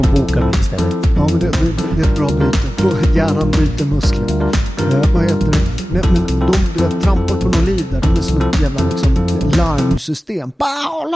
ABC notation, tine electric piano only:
X:1
M:4/4
L:1/16
Q:1/4=120
K:F
V:1 name="Tine electric piano"
[F,CEA]3 [F,CEA] z2 [F,CEA]3 [F,CEA]3 [F,CEc] z [F,CEA] z | [G,DFB]3 [G,DFB] z2 [G,DFB]3 [G,DFB]3 [G,DFB] z3 | [G,DFB]3 [G,DFB] z2 [G,DFB]3 [G,DFB]3 [G,DFB] z3 | [F,CEA]3 [F,CEA] z2 [F,CEA]3 [F,CEA]3 [F,CEA] z3 |
[F,CEA]3 [F,CEA] z2 [F,CEA]3 [F,CEA]3 [F,CEc] z [F,CEA] z |]